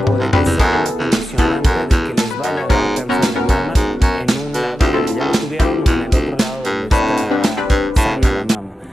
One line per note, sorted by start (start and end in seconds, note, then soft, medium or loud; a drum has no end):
0.00 0.55 C3 medium
0.00 0.21 C4 medium
0.00 0.21 D4 medium
0.00 0.58 D4 medium
0.00 0.21 G4 medium
0.00 0.55 G4 medium
0.00 0.21 B4 loud
0.00 0.57 B4 medium
0.07 mid tom medium
0.20 0.29 C2 medium
0.33 0.42 D2 medium
0.33 0.53 C4 medium
0.33 0.53 D4 medium
0.33 0.53 G4 medium
0.33 0.54 B4 medium
0.33 floor tom loud
0.46 0.55 E2 medium
0.46 floor tom medium
0.59 0.87 F#2 loud
0.59 0.69 B3 medium
0.59 0.70 E4 medium
0.59 0.70 G#4 medium
0.59 0.70 A4 loud
0.59 kick loud
0.59 closed hi-hat medium
0.72 1.23 B3 medium
0.72 1.23 E4 medium
0.72 1.23 G#4 medium
0.72 1.23 A4 medium
0.86 closed hi-hat medium
0.99 1.17 E2 medium
1.12 snare loud
1.12 clap medium
1.12 closed hi-hat medium
1.38 1.56 E2 loud
1.38 2.19 B3 medium
1.38 2.19 E4 medium
1.38 2.18 G#4 medium
1.38 2.17 A4 loud
1.38 kick medium
1.38 closed hi-hat medium
1.65 1.83 F#2 medium
1.65 kick loud
1.65 closed hi-hat medium
1.91 2.09 E2 loud
1.91 kick loud
1.91 closed hi-hat medium
2.17 2.30 A4 medium
2.17 snare loud
2.17 clap medium
2.17 closed hi-hat medium
2.31 2.43 B4 medium
2.44 2.62 F#2 medium
2.44 2.56 D#5 medium
2.44 closed hi-hat medium
2.57 2.82 C#5 medium
2.69 2.97 G#2 loud
2.69 3.00 B3 medium
2.69 3.00 C#4 medium
2.69 3.00 F#4 medium
2.69 3.00 A#4 medium
2.69 kick loud
2.69 closed hi-hat medium
2.96 closed hi-hat medium
3.09 3.28 F#2 medium
3.09 3.29 B3 medium
3.09 3.30 C#4 medium
3.09 3.30 F#4 medium
3.09 3.30 A#4 loud
3.22 snare loud
3.22 clap medium
3.22 closed hi-hat medium
3.35 4.16 B3 medium
3.35 4.16 C#4 medium
3.35 4.17 F#4 medium
3.35 4.17 A#4 loud
3.49 3.67 F#2 medium
3.49 kick medium
3.49 closed hi-hat medium
3.75 3.93 G#2 medium
3.75 kick loud
3.75 closed hi-hat loud
4.02 4.20 F#2 medium
4.02 kick loud
4.02 closed hi-hat medium
4.28 snare loud
4.28 clap medium
4.28 closed hi-hat medium
4.54 4.72 B2 medium
4.54 closed hi-hat medium
4.80 5.08 D2 medium
4.80 4.91 C4 medium
4.80 4.91 E4 medium
4.80 4.91 F4 medium
4.80 4.91 G4 medium
4.80 kick loud
4.80 closed hi-hat medium
4.93 5.44 C4 medium
4.93 5.44 E4 medium
4.93 5.44 F4 medium
4.93 5.44 A4 loud
5.07 closed hi-hat medium
5.20 5.38 C#2 medium
5.33 snare loud
5.33 clap medium
5.33 closed hi-hat medium
5.59 5.78 D2 medium
5.59 6.40 C4 medium
5.59 6.40 E4 medium
5.59 6.40 F4 medium
5.59 6.40 G4 medium
5.59 kick medium
5.59 closed hi-hat medium
5.86 6.04 E2 medium
5.86 kick loud
5.86 closed hi-hat medium
6.12 6.30 D2 medium
6.12 kick medium
6.12 closed hi-hat medium
6.39 snare loud
6.39 clap medium
6.39 closed hi-hat medium
6.65 6.83 G2 medium
6.65 closed hi-hat medium
6.91 7.32 A2 loud
6.91 7.21 C4 medium
6.91 7.22 D4 medium
6.91 7.22 G4 medium
6.91 7.22 B4 loud
6.91 kick loud
6.91 closed hi-hat medium
7.18 closed hi-hat medium
7.30 7.49 G2 medium
7.30 7.51 C4 medium
7.30 7.51 D4 medium
7.30 7.51 G4 medium
7.30 7.51 B4 medium
7.44 snare loud
7.44 clap medium
7.44 closed hi-hat medium
7.57 8.38 C4 medium
7.57 8.38 D4 medium
7.57 8.38 G4 medium
7.57 8.38 B4 loud
7.70 7.88 G2 medium
7.70 kick medium
7.70 closed hi-hat medium
7.96 8.14 A2 loud
7.96 kick loud
7.96 closed hi-hat medium
8.23 8.41 G2 medium
8.23 kick loud
8.23 closed hi-hat medium
8.49 snare loud
8.49 clap medium
8.49 closed hi-hat medium